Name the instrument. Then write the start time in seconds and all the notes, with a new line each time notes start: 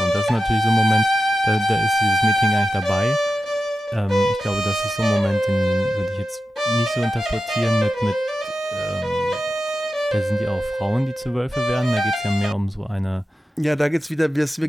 violin
Already playing: D5
0.28 A5
0.35 G5
1.59 G5
2.85 D5
3.46 D5
4.10 B4
4.42 D#5
4.99 D5 D#5
5.15 C5
6.57 D5
6.87 D#5
7.03 G5
7.18 F5
7.25 D#5
7.32 F5
7.47 D#5 F5
7.65 D5
7.82 C5
7.96 B4
8.12 C5
8.28 D5
8.41 D#5
9.04 B4
9.32 D#5
9.95 D5
10.11 C5
11.53 D5
11.85 D#5
11.97 G5
12.13 F5
12.44 D#5